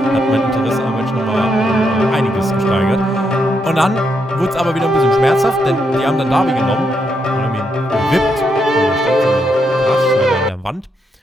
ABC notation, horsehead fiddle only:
X:1
M:4/4
L:1/16
Q:1/4=92
K:none
V:1 name="Horsehead fiddle"
C4 A,8- A,2 G,2- | G,6- G, z6 G3- | G3 C8- C3 z2 | A2 G2 A2 A c3 c4 A2 |]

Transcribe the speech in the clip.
Hat mein Interesse am Match nochmal um äh, einiges gesteigert. Und dann wurde es aber wieder ein bisschen schmerzhaft, denn die haben dann Darby genommen und haben ihn Uff. gewippt. Und da stand so eine Glasscheibe an der Wand